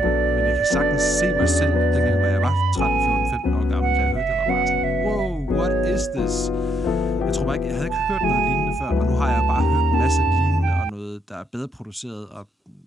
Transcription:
X:1
M:4/4
L:1/16
Q:"Swing 16ths" 1/4=88
K:A
V:1 name="Flute"
d12- d2 b2 | g4 z2 f2 e2 f2 e2 e2 | c4 z8 z2 a2 | g4 z2 a2 ^a2 =a4 =g2 |]
V:2 name="Grand piano"
[F,B,DA]2 z2 [F,B,CDA]4 [F,CDG]2 [F,B,DB]4 z2 | [F,B,CA]2 z2 [F,B,CB]4 z2 [F,B,CB]4 z2 | [F,B,^DG]2 z2 [F,B,D^E]4 [=F,B,=EA]2 [F,B,E=G]4 z2 | [F,A,EG]2 z2 [F,G,A,EB]4 [^D,^A,C=G]2 [D,A,CG]4 z2 |]
V:3 name="Analog synth bass" clef=bass
B,,,3 F,,, F,,,4 E,,4 F,,4 | A,,,3 C,, C,,4 F,,,4 F,,,4 | G,,,3 F,,, F,,,4 =G,,,4 E,,,4 | F,,,3 C,, C,,4 ^D,,4 ^E,,3 E,, |]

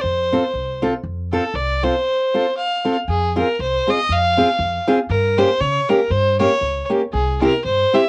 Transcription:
X:1
M:2/4
L:1/16
Q:"Swing" 1/4=118
K:F
V:1 name="Fiddle"
c6 z2 | z2 A2 d2 c2- | c4 f3 z | [K:Fm] A2 B2 c2 e2 |
f6 z2 | B2 c2 d2 B2 | c2 d4 z2 | A2 B2 c2 =e2 |]
V:2 name="Steel-string acoustic guitar"
z2 [CFA]2 z2 [CFA]2 | z2 [CFA]2 z2 [CFA]2 | z2 [CFA]2 z2 [CFA]2 | [K:Fm] z2 [CFA]2 z2 [CFA]2 |
z2 [CFA]2 z2 [CFA]2 | z2 [B,DG]2 z2 [B,DG]2 | z2 [B,DG]2 z2 [B,DG]2 | z2 [C=EG]2 z2 [CEG]2 |]
V:3 name="Upright bass" clef=bass
F,,4 C,,4 | F,,4 C,,4 | z8 | [K:Fm] F,,4 C,,2 z2 |
F,,4 F,,2 z2 | G,,4 D,2 z2 | G,,4 D,,2 z2 | C,,4 G,,2 z2 |]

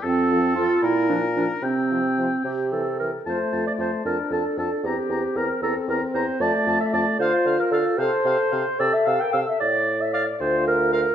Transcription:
X:1
M:6/8
L:1/16
Q:3/8=76
K:F
V:1 name="Oboe"
A6 B6 | g8- g z3 | a2 a2 a2 a2 a2 a2 | b2 b2 b2 b2 b2 b2 |
a2 a2 a2 f2 f2 f2 | f2 f2 f2 e'2 e'2 e'2 | z4 f z4 z f z |]
V:2 name="Flute"
z2 A2 A2 z2 B2 B2 | z2 c2 c2 G2 A2 B2 | c3 d c2 B2 A2 A2 | G4 B2 A2 B2 c2 |
d3 e d2 c3 B A2 | c6 d e f g f e | d3 e d2 c2 B2 B2 |]
V:3 name="Clarinet"
C4 F2 E2 D2 D2 | C6 G2 A2 B2 | c3 d c2 B2 A2 A2 | G4 B2 A2 B2 c2 |
d3 e d2 c3 B A2 | c6 d e f g f e | d3 e d2 c2 B2 B2 |]
V:4 name="French horn"
z2 F,2 F,2 z2 F,2 F,2 | z2 F,2 F,2 z2 E,2 E,2 | A,6 D6 | C6 C6 |
A,6 F6 | A6 A3 B A2 | z6 F6 |]
V:5 name="Bassoon" clef=bass
F,,6 B,,6 | C,6 C,6 | F,,2 F,,2 F,,2 F,,2 F,,2 F,,2 | E,,2 E,,2 E,,2 E,,2 E,,2 E,,2 |
F,,2 F,,2 F,,2 D,2 D,2 D,2 | C,2 C,2 C,2 C,2 C,2 C,2 | A,,6 D,,6 |]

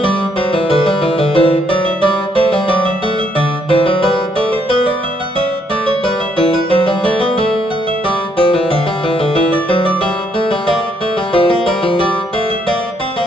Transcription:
X:1
M:4/4
L:1/16
Q:1/4=90
K:C
V:1 name="Harpsichord"
d2 c2 B4 c2 d e d2 c2 | d e ^f e d2 c2 B2 d c B d e f | e2 d ^c B e c B =c2 d2 e2 ^f e | d2 g2 f4 e d c d e4 |
[K:Gdor] d4 c2 B2 d2 f e d2 c2 |]
V:2 name="Harpsichord" clef=bass
G,2 ^F, E, D, G, E, D, E,2 F,2 G,2 A, G, | ^F,2 A,2 D,2 E, F, G,2 A,2 B,4 | ^C2 A,2 G,2 E,2 ^F, G, A, B, A,4 | G,2 F, E, D, G, E, D, E,2 ^F,2 G,2 A, G, |
[K:Gdor] B,2 A, G, F, B, G, F, G,2 A,2 B,2 C B, |]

